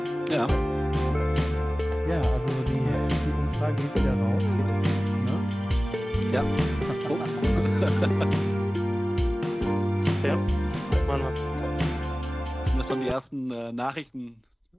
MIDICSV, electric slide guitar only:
0, 0, Header, 1, 2, 480
1, 0, Start_track
1, 0, Key_signature, -1, "minor"
1, 0, Tempo, 869565
1, 269, Time_signature, 4, 2, 24, 8
1, 7241, End_track
2, 0, Start_track
2, 0, Title_t, "Electric slide guitar"
2, 0, Program_c, 0, 29
2, 0, Note_on_c, 0, 65, 80
2, 237, Note_off_c, 0, 65, 0
2, 273, Note_on_c, 0, 67, 99
2, 599, Note_off_c, 0, 67, 0
2, 634, Note_on_c, 0, 69, 89
2, 954, Note_off_c, 0, 69, 0
2, 990, Note_on_c, 0, 69, 93
2, 2099, Note_off_c, 0, 69, 0
2, 2188, Note_on_c, 0, 70, 99
2, 2517, Note_off_c, 0, 70, 0
2, 3277, Note_on_c, 0, 69, 91
2, 3706, Note_off_c, 0, 69, 0
2, 3761, Note_on_c, 0, 67, 90
2, 4078, Note_off_c, 0, 67, 0
2, 4110, Note_on_c, 0, 69, 94
2, 4438, Note_off_c, 0, 69, 0
2, 4474, Note_on_c, 0, 67, 90
2, 4794, Note_off_c, 0, 67, 0
2, 4832, Note_on_c, 0, 65, 87
2, 5940, Note_off_c, 0, 65, 0
2, 6031, Note_on_c, 0, 69, 97
2, 6358, Note_off_c, 0, 69, 0
2, 7121, Note_on_c, 0, 67, 85
2, 7241, Note_off_c, 0, 67, 0
2, 7241, End_track
0, 0, End_of_file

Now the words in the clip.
Ja, Ja, also die, die Umfrage geht wieder raus. Ne? ja. Oh. Ja, machen wir. sind das schon die ersten äh, Nachrichten?